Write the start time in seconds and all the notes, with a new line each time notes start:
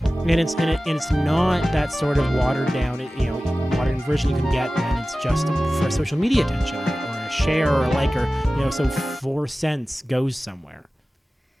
0.03 F1 A3 D#4 G4, kick, closed hi-hat
0.20 closed hi-hat
0.32 kick, closed hi-hat
0.46 closed hi-hat
0.58 D#3 A3 C4 G4 G5, snare, closed hi-hat
0.72 F5, kick, closed hi-hat
0.84 D5, closed hi-hat
1.00 F5
1.10 F2 A3 D#4 G4 G5, kick, closed hi-hat
1.27 F5
1.36 F1 D5, closed hi-hat
1.51 F5, closed hi-hat
1.62 A1 D#3 A3 C4 G4, snare, closed hi-hat
1.66 G5
1.77 F5, kick, closed hi-hat
1.89 D5, closed hi-hat
2.03 F5, muted fingered electric bass stroke
2.15 C2 A3 D#4 F4 C5 D5 F5, kick, closed hi-hat
2.41 kick, closed hi-hat
2.56 closed hi-hat
2.66 D#3 A3 C4 G4, snare, closed hi-hat
2.81 kick, closed hi-hat
2.94 closed hi-hat
3.19 F1 A3 D#4 G4, kick, closed hi-hat
3.33 muted fingered electric bass stroke, closed hi-hat
3.45 F2, closed hi-hat
3.71 A1 D#3 A3 C4 G4 D#5, snare, closed hi-hat
3.86 kick
3.99 F5, closed hi-hat
4.11 A#1, closed hi-hat
4.23 D#2 C#4 F4 G4, kick, closed hi-hat
4.38 closed hi-hat
4.45 A#5
4.51 kick, closed hi-hat
4.62 F5, closed hi-hat
4.76 F3 A#3 C#4 G4, snare, closed hi-hat
4.80 A#5
4.91 kick, closed hi-hat
4.98 F5
5.03 closed hi-hat
5.15 D#5
5.29 D#3 C#4 F4 G4 C#5, kick, closed hi-hat
5.50 C#5
5.55 D#2, snare, closed hi-hat
5.69 closed hi-hat
5.81 G2 F3 A#3 C#4 G4, snare, closed hi-hat
5.95 kick, closed hi-hat
6.08 closed hi-hat
6.22 muted fingered electric bass stroke
6.34 A#1 C4 D4 G#4 C5 D5 F5, kick, closed hi-hat
6.61 kick, closed hi-hat
6.74 closed hi-hat
6.86 F3 C4 D4 G#4, snare, closed hi-hat
7.00 closed hi-hat
7.13 closed hi-hat
7.39 F1 A3 D#4 G4 D5, kick, closed hi-hat
7.53 closed hi-hat
7.65 D#2 C5, closed hi-hat
7.81 G4, snare
7.91 D2 G3 C4 C#4 D#4 F4 A4, snare, closed hi-hat
8.06 kick
8.18 C2, snare, closed hi-hat
8.32 closed hi-hat
8.43 A#1 C4 D4 G#4 A#4, kick, closed hi-hat
8.59 C#5, closed hi-hat
8.71 F5, closed hi-hat
8.85 kick, closed hi-hat
8.96 F3 C4 D4 G#4, snare, closed hi-hat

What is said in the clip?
and it's and, it, and it's not that sort of watered down you know watered down version you can get when it's just for social media attention or, or a share or a like or you know so four cents goes somewhere